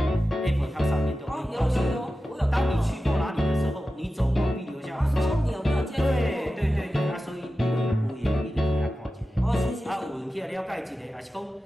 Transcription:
Already playing: C#2
0.00 A3 E4 F#4 C#5
0.14 A1, muted clean electric guitar stroke
0.31 A3 E4 F#4 C#5
0.47 C#2, muted clean electric guitar stroke
0.63 muted clean electric guitar stroke
0.79 D2 A3 E4 F#4 C#5
1.27 muted clean electric guitar stroke, muted fingered electric bass stroke
1.44 muted fingered electric bass stroke
1.60 B1, muted clean electric guitar stroke
1.76 A3 E4 F#4 C#5
1.93 muted clean electric guitar stroke
2.08 muted clean electric guitar stroke
2.25 muted clean electric guitar stroke
2.41 C#2
2.56 A3 E4 F#4 C#5
2.73 A1, muted clean electric guitar stroke
2.89 muted clean electric guitar stroke
3.05 C#2 A3 E4 F#4 D5
3.22 muted clean electric guitar stroke
3.37 D2 A3 E4 F#4 C#5
3.87 muted clean electric guitar stroke, muted fingered electric bass stroke
4.04 muted fingered electric bass stroke
4.20 B1, muted clean electric guitar stroke
4.36 A3 E4 F#4 C#5
4.52 muted clean electric guitar stroke
4.67 muted clean electric guitar stroke
4.84 muted clean electric guitar stroke
5.00 C#2
5.16 A3 E4 F#4 C#5
5.33 A1
5.49 muted clean electric guitar stroke
5.65 C#2 A3 E4 F#4 D5
5.82 muted clean electric guitar stroke
5.98 D2 A3 E4 F#4 C#5
6.46 muted fingered electric bass stroke, muted clean electric guitar stroke
6.62 D2
6.79 muted clean electric guitar stroke
6.94 D3 A3 E4 F#4 C#5
7.12 muted clean electric guitar stroke
7.28 muted clean electric guitar stroke
7.43 muted clean electric guitar stroke
7.59 B2 A3 E4 F#4 C#5
7.76 A3 E4 F#4 C#5
7.92 A2, muted clean electric guitar stroke
8.09 muted clean electric guitar stroke
8.24 C#2 A3 E4 F#4 D5
8.42 muted clean electric guitar stroke
8.56 D2 A3 E4 F#4 C#5
9.05 muted fingered electric bass stroke, muted clean electric guitar stroke
9.21 muted fingered electric bass stroke
9.37 B1, muted clean electric guitar stroke
9.53 A3 E4 F#4 C#5
9.70 muted clean electric guitar stroke
9.86 muted clean electric guitar stroke
10.02 muted clean electric guitar stroke

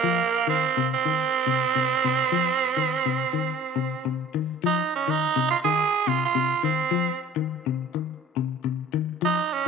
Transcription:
Already playing: A#3
0.03 F3
0.47 D#3 C4
0.77 C3
0.94 C4
1.05 D#3
1.47 C3
1.76 C3
2.05 C3
2.32 F3
2.77 D#3
3.06 C3
3.33 D#3
3.76 C3
4.05 C3
4.34 D#3
4.64 F3 D#4
4.95 C#4
5.08 D#3 D#4
5.36 C3
5.50 F4
5.64 D#3 G#4
6.07 C3 F4
6.25 F4
6.35 C3
6.63 D#3 C4
6.91 F3
7.36 D#3
7.66 C3
7.95 D#3
8.37 C3
8.64 C3
8.94 D#3
9.22 F3 D#4
9.53 C#4

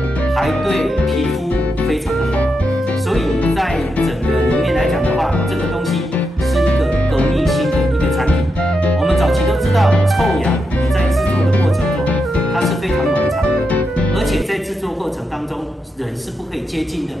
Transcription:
Already playing: C2 A#4
0.03 A#3 D#4 G4
0.15 C3 G3 A#3 D#4 G4 D5
0.42 G1 C3 G3 A#3 D#4 G4
0.47 D#5
0.69 C3 G3 A#3 D#4 G4
0.88 C5
0.96 D2 D3 A3 C4 F#4 A4
1.12 C4 F#4 A4
1.23 D3 A3 C4 F#4 A4
1.50 A1 D3 A3 C4 F#4 A4
1.77 D3 A3 C4 F#4 A4
2.05 C2 C3 G3 A#3 D#4 G4 A#4
2.21 A#3 D#4 G4
2.31 C3 G3 A#3 D#4 G4 D5
2.59 G2 C3 G3 A#3 D#4 G4 C5
2.87 C3 G3 A#3 D#4 G4
3.05 A4
3.13 A1 E3 G3 C#4 E4 A4
3.29 C#4 E4 A4
3.41 E3 G3 C#4 E4 A4
3.67 E1 E3 G3 C#4 E4 A4
3.96 E3 G3 C#4 E4 A4
4.22 D2 D3 A3 C4 F#4 A4
4.27 A4
4.38 C4 F#4 A4
4.49 C2 D3 A3 C4 F#4 A4 D5
4.67 C5
4.76 A#1 D3 A3 C4 F#4 A4
4.94 D5
5.02 A1 D3 A3 C4 F#4 A4
5.22 C5
5.29 G1 D3 F3 A#3 D4 G4 A#4
5.47 A#3 D4 G4
5.59 D3 F3 A#3 D4 G4
5.85 D3 F3 A#3 D4 G4
6.12 D3 F3 A#3 D4 G4
6.37 C2 C3 G3 A#3 D#4 G4
6.41 C5
6.55 D5
6.66 C3 G3 A#3 D#4 G4
6.83 D#5
6.91 G1 C3 G3 A#3 D#4 G4
7.10 C5
7.18 C3 G3 A#3 D#4 G4
7.37 D#5
7.45 D2 D3 F3 C4 D4 G#4 D5
7.64 C5
7.72 C2 D3 F3 C4 D4 G#4
7.91 A#4
7.99 D2 D3 F3 C4 D4 G#4
8.27 D#2 D3 F3 C4 D4 G#4
8.54 F2 F3 C4 D#4 G#4 F5
8.73 D#5
8.82 F3 C4 D#4 G#4
9.01 D5
9.09 C2 F3 C4 D#4 G#4
9.27 C5
9.36 F3 C4 D#4 G#4
9.55 B4
9.63 G2 D3 F3 B3 D4 G4
9.83 D5
9.90 D3 F3 B3 D4 G4
10.10 G5
10.17 D2 D3 F3 B3 D4 G4
10.44 D3 F3 B3 D4 G4
10.70 C2 C3 G3 A#3 D#4 G4
10.75 C5
10.90 D5
10.98 C3 G3 A#3 D#4 G4
11.16 D#5
11.25 G2 C3 G3 A#3 D#4 G4
11.43 C5
11.53 C3 G3 A#3 D#4 G4
11.71 D#5
11.78 D2 D3 F3 A#3 D4 G#4 D5
11.97 C5
12.06 D3 F3 A#3 D4 G#4
12.25 A#4
12.34 A#2 D3 F3 A#3 D4 G#4
12.60 D3 F3 A#3 D4 G#4
12.88 D2 D3 A3 C4 F#4 A4 C5
13.05 D5
13.15 D3 A3 C4 F#4 A4
13.32 E5
13.41 A1 D3 A3 C4 F#4 A4 D5
13.58 C5
13.69 D3 A3 C4 F#4 A4
13.87 B4
13.96 G1 D3 F3 B3 D4 G4
14.22 D3 F3 B3 D4 G4

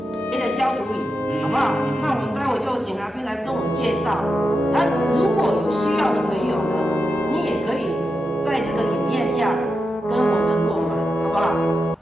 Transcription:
Already playing: F#2 A3 D#4 D#5
0.39 B3
0.83 G#2 G#3 C4 D#4 C5
3.44 C#2 E3 G#4 C#5
4.18 E3 G#3 G#4 C#5
4.55 C#4
4.92 B3
5.26 A3
5.62 D#2 D#3 G#3 G#4 C5
6.34 D#3 F#3 G#4 C5
7.80 C#2 E3 G#4 C#5
8.57 E3 G#3 G#4 C#5
8.94 C#4
9.30 B3
9.66 A3
10.02 E2 E3 G#3 G#4 C#5
10.71 E3 G#4 C#5

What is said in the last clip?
一个消毒仪，好不好？那我们待会就请阿斌来跟我们介绍。啊，如果有需要的朋友呢，你也可以在这个影片下跟我们购买，好不好？